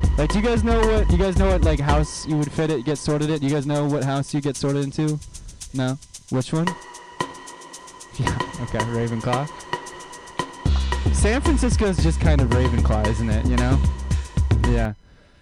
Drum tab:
CC |----------------|----------------|----------------|----------------|
HH |----------------|----------------|----------------|----------------|
SH |xxxxxxxxxxxxxxxx|xxxxx-xxxxxxxxxx|xxxxx-xxxxxxxxxx|xxxxx-xxxxxxxxxx|
SD |--r---r-------r-|----------------|----------------|--r---r-------rr|
T2 |----------------|----------------|----------------|----------------|
BD |o---o---o-o-o---|----------------|----------------|----------------|

CC |----------------|x---------------|----------------|
HH |----------------|--o---o---o---o-|--o---o---o---o-|
SH |xxxxxxxxxxxxxxxx|xxxxxxxxxxxxxxxx|xxxxxxxxxxxxxxxx|
SD |--r---r--r----r-|--r---r-------rr|--r---r-------r-|
T2 |----------------|-------------o--|-------------o--|
BD |----------------|o---o---o-o-o---|o---o---o-o-o---|